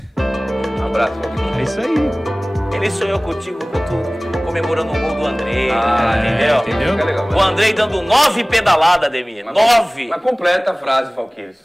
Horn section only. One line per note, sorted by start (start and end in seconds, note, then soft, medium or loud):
4.93 5.06 A3 loud
4.93 5.06 A4 loud
5.39 5.63 C4 medium
5.39 5.63 C5 medium
5.82 6.06 A3 medium
5.82 6.06 A4 medium
6.42 6.55 A3 medium
6.42 6.55 A4 loud
6.71 7.15 G3 medium
6.71 7.15 G4 loud